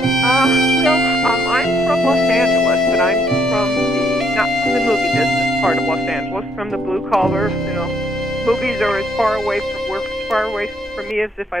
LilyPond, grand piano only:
\new Staff \with { instrumentName = "Grand piano" } { \time 4/4 \key c \major \tempo 4 = 63 c8 <c' f' a'>4 <c' f' a'>8 f8 <c' f' a'>4 <c' f' a'>8 | c8 <b d' g'>4 <b d' g'>8 c8 <b d' g'>4 <b d' g'>8 | <c, g, e g c' e'>1 | }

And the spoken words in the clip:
Uh, well, um, I'm from Los Angeles, but I'm from the not from the movie business part of Los Angeles, from the blue collar. You know, movies are as far away from were as far away from me as if I